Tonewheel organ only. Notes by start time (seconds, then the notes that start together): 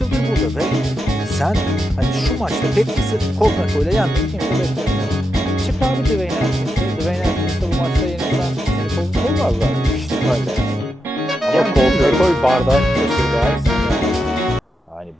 0.12 C#5
0.23 D#3 G#3 C#4 F#4
0.70 D#3 G#3 C#4 F#4
1.19 D#3 G#3 C#4 F#4
1.66 D#3 G#3 C#4 F#4
2.13 D#3 G#3 C#4 F#4
2.61 D#3 G#3 C#4 F#4
3.09 D#3 G#3 C#4 F#4
3.56 D#3 G#3 C#4 F#4
4.03 D#3 G#3 C#4 F#4
4.50 D#3 G#3 C#4 F#4
4.98 D#3 G#3 C#4 F#4
5.45 D#3 G#3 C#4 F#4
5.93 D#3 G#3 C#4 F#4
6.41 D#3 G#3 C#4 F#4
6.89 D#3 G#3 C#4 F#4
7.36 D#3 G#3 C#4 F#4
7.83 D#3 G#3 C#4 F#4
8.31 D#3 G#3 C#4 F#4
8.79 D#3 G#3 C#4 F#4
9.26 D#3 G#3 C#4 F#4
9.74 D#3 G#3 C#4 F#4
10.22 D#3 G#3 C#4 F#4
10.69 D#3 G#3 C#4 F#4
11.05 G#5
11.18 D#3 G#3 C#4 F#4
11.30 F#5
11.53 C#5
11.64 D#3 G#3 C#4 F#4
11.99 D#3 G#3 C#4 F#4
12.71 D#3 G#3 C#4 F#4
12.95 D#3 G#3 C#4 F#4
13.18 D#3 G#3 C#4 F#4
13.90 D#3 G#3 C#4 F#4